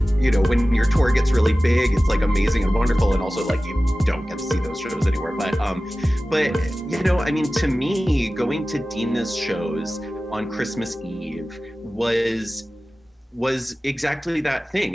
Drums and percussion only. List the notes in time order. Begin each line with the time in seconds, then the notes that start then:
0.00 mid tom
0.07 cabasa
0.33 cabasa
0.45 kick, cross-stick, cabasa
0.58 cabasa
0.84 cabasa
0.95 kick, cabasa
1.09 cabasa
1.34 cabasa
1.46 kick, cross-stick, cabasa
1.60 cabasa
1.85 cabasa
1.97 kick, cabasa
2.10 cabasa
2.35 cabasa
2.48 kick, cross-stick, cabasa
2.62 cabasa
2.87 cabasa
2.98 kick, cabasa
3.11 cross-stick, cabasa
3.37 cabasa
3.40 cabasa
3.44 cabasa
3.49 kick, cross-stick
3.56 cabasa
3.59 cabasa
3.62 cabasa
3.88 cabasa
4.00 kick, cabasa
4.39 cabasa
4.51 kick, cross-stick, cabasa
4.64 cabasa
4.90 cabasa
5.02 kick, cabasa
5.15 cabasa
5.40 cabasa
5.53 kick, cross-stick, cabasa
5.66 cabasa
5.91 cabasa
6.04 kick, cabasa
6.17 cabasa
6.54 kick, cross-stick, cabasa
6.60 cabasa
6.64 cabasa
6.68 cabasa
6.72 cabasa
6.77 cabasa
6.93 cabasa
7.05 kick, cabasa
7.18 cross-stick, cabasa
7.44 cabasa
7.56 kick, cross-stick, cabasa
7.70 cabasa
7.95 cabasa
8.07 kick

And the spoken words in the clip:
you know when your tour gets really big it's like amazing and wonderful and also like you don't get to see those shows anywhere but um but right. you know i mean to me going to dina's shows on christmas eve was was exactly that thing.